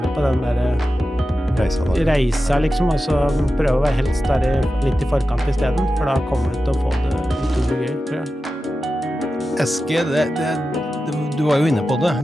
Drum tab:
HH |------------------------------------------------------------------------------------------------|x-----------x-----------x-----------x-----------x-----------x-----------x-----------x-----------|x-----------o-----------x-----------x-----------x-----------x-----------x-----------x-----------|x-----------x-----------x-----------x-----------x-----------x-----------x-----------x-----------|
CP |------------------------------------------------x-----------------------------------------------|------------------------------------------------x-----------------------------------------------|------------------------------------------------x-----------------------------------------------|------------------------------------------------x-----------------------------------------------|
SD |------------------------------------------------------------------------------------------------|------------------------------------------------------------------------------------------------|------------------------------------------------------------------------------------------------|------------------------------------------------------------------------------------------------|
BD |o-----------------o-----------------------------------------o-----------o-----o-----------o-----|o-----------------o-----------------------------------------------------------------------------|o-----------------o-----------------------------------------o-----------o-----o-----------o-----|o-----------------o-----------------------------------------------------------------------------|

HH |x-----------o-----------x-----------x-----------x-----------x---x---x---x-----------x--x--x--x--|x-----------x-----------x-----------x-----------x-----------x-----------x-----------x-----------|x-----------o-----------x-----------x-----------x-----------x-----------x-----------x-----------|x-----------x-----------x-----------x-----------x-----------x-----------x-----------x-----------|
CP |------------------------------------------------x-----------------------------------------------|------------------------------------------------x-----------------------------------------------|------------------------------------------------x-----------------------------------------------|------------------------------------------------x-----------------------------------------------|
SD |------------------------------------------------------------------------o---o---o---o---o---o---|------------------------------------------------------------------------------------------------|------------------------------------------------------------------------------------------------|------------------------------------------------------------------------------------------------|
BD |o-----------------o-----------------------------------------o-----------o-----------------------|------------------------------------------------------------------------------------------------|------------------------------------------------------------------------------------------------|------------------------------------------------------------------------------------------------|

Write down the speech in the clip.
med på den derre Reisa da. reisa, liksom, og så prøve å helst være litt i forkant isteden, for da kommer du til å få det utrolig gøy, tror jeg. Eske, det, det, det, du var jo inne på det.